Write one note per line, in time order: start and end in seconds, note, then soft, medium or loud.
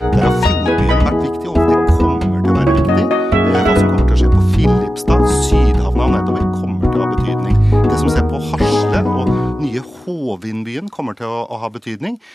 0.00 0.10 B1 medium
0.00 0.10 B3 medium
0.00 0.10 D#4 medium
0.00 0.10 G#4 medium
0.00 0.22 A#4 medium
0.00 0.20 F#5 loud
0.13 0.23 B1 medium
0.22 0.44 B1 medium
0.22 0.45 B3 medium
0.22 0.45 D#4 medium
0.22 0.45 F#4 medium
0.22 0.45 A#4 medium
0.22 0.45 F#5 medium
0.43 0.76 E2 loud
0.43 0.66 D#5 medium
0.43 0.67 A#5 loud
0.66 0.94 B3 medium
0.66 0.94 E4 medium
0.66 0.94 G#4 medium
0.66 0.88 B4 medium
0.66 0.87 G#5 loud
0.78 1.02 B1 medium
0.89 1.52 D#5 medium
0.89 1.51 B5 loud
1.00 1.21 E2 loud
1.11 1.38 B3 medium
1.11 1.38 E4 medium
1.11 1.38 G#4 medium
1.55 1.86 E2 medium
1.55 1.63 B3 medium
1.55 1.63 E4 medium
1.55 1.63 G#4 loud
1.55 1.66 E5 medium
1.68 1.87 B3 medium
1.68 1.87 E4 medium
1.68 1.88 G#4 loud
1.68 1.77 D#5 medium
1.78 1.99 B4 medium
1.88 1.99 E2 medium
1.99 2.20 E2 loud
1.99 2.22 B3 medium
1.99 2.22 E4 medium
1.99 2.22 B4 loud
2.21 2.53 F#2 loud
2.44 2.70 A#3 medium
2.44 2.71 C#4 medium
2.44 2.71 F#4 loud
2.55 2.79 C#2 medium
2.67 2.87 E4 medium
2.67 2.89 C#5 loud
2.77 2.98 F#2 loud
2.88 3.15 A#3 medium
2.88 3.14 C#4 medium
2.88 3.15 F#4 medium
2.88 3.09 F#4 medium
2.88 3.09 D#5 medium
3.11 3.31 F#4 medium
3.11 3.33 D#5 loud
3.32 3.63 F#2 medium
3.32 3.39 A#3 medium
3.32 3.39 C#4 medium
3.32 3.39 F#4 medium
3.32 3.53 G#4 medium
3.32 3.53 E5 loud
3.44 3.63 A#3 medium
3.44 3.64 C#4 medium
3.44 3.64 D#4 medium
3.55 3.65 A#4 medium
3.55 3.66 F#5 loud
3.65 3.75 F#2 medium
3.65 3.75 G#4 medium
3.65 3.76 E5 loud
3.76 3.96 F#2 loud
3.76 3.98 A#3 medium
3.76 3.98 C#4 medium
3.76 5.26 D#4 medium
3.76 3.98 F#4 medium
3.76 5.26 B4 medium
3.98 4.29 B1 loud
4.20 4.46 B3 medium
4.20 4.47 D#4 medium
4.20 4.47 F#4 medium
4.32 4.55 F#2 medium
4.53 4.74 B1 loud
4.64 4.90 B3 medium
4.64 4.90 D#4 medium
4.64 4.91 G#4 loud
5.08 5.28 B1 medium
5.08 5.15 B3 medium
5.08 5.15 D#4 medium
5.08 5.15 G#4 loud
5.20 5.39 B3 medium
5.20 5.39 D#4 medium
5.20 5.39 G#4 loud
5.30 5.50 C#2 medium
5.52 5.72 B1 medium
5.52 5.74 B3 medium
5.52 5.74 D#4 medium
5.52 5.74 G#4 medium
5.74 6.05 B1 medium
5.95 6.02 B3 medium
5.95 6.03 D#4 medium
5.95 6.03 F#4 medium
6.06 6.38 F#2 medium
6.06 6.20 B3 medium
6.06 6.20 D#4 medium
6.06 6.20 F#4 medium
6.29 6.62 B3 medium
6.29 6.62 D#4 medium
6.29 6.62 F#4 medium
6.40 6.81 F#2 medium
6.82 7.15 B2 medium
6.82 6.90 B3 medium
6.82 6.90 D#4 medium
6.82 6.90 F#4 medium
6.95 7.15 B3 medium
6.95 7.15 D#4 medium
6.95 7.15 F#4 medium
7.18 7.48 B2 medium
7.27 7.50 B3 medium
7.27 7.50 D#4 medium
7.27 7.50 F#4 medium
7.50 7.81 G#1 medium
7.72 7.79 B3 medium
7.72 7.79 D#4 medium
7.72 7.79 G#4 loud
7.84 8.14 D#2 medium
7.84 7.97 B3 medium
7.84 7.97 D#4 medium
7.84 7.97 F#4 loud
8.05 8.38 B3 medium
8.05 8.38 D#4 medium
8.05 8.38 A#4 medium
8.15 8.57 D#2 medium
8.60 8.91 G#2 medium
8.60 8.67 B3 medium
8.60 8.67 D#4 medium
8.60 8.67 G#4 loud
8.60 8.81 C#5 medium
8.72 8.92 B3 medium
8.72 8.92 D#4 medium
8.72 8.92 G#4 loud
8.83 9.03 D#5 medium
8.93 9.24 F#2 medium
9.05 9.25 B3 medium
9.05 9.25 D#4 medium
9.05 9.27 B4 medium
9.05 9.25 F#5 medium
9.26 9.47 B1 medium
9.26 9.47 B3 medium
9.26 9.47 D#4 medium
9.26 9.47 F#4 medium